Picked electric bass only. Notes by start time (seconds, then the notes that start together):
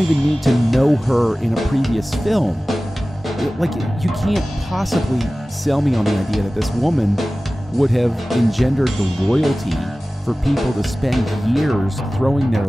Already playing: G1
0.17 G1
0.45 G1
0.73 D2
1.01 G1
1.28 G1
1.57 C2
1.84 G1
2.13 G1
2.40 G1
2.69 G1
2.97 G1
3.25 G1
3.53 F1
3.80 G1
4.08 G1
4.36 G1
4.66 G1
4.93 G1
5.21 D2
5.49 G1
5.76 G1
6.06 C2
6.34 G1
6.62 G1
6.89 G1
7.17 G1
7.45 G1
7.75 G1
8.02 F1
8.30 G1
8.59 G1
8.86 G1
9.15 G1
9.44 G1
9.72 D2
10.00 G1
10.28 G1
10.56 C2
10.84 G1
11.13 G1
11.41 G1
11.69 G1
11.96 G1
12.24 G1
12.53 F1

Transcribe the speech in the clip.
even need to know her in a previous film. Like you can't possibly sell me on the idea that this woman would have engendered the loyalty for people to spend years throwing their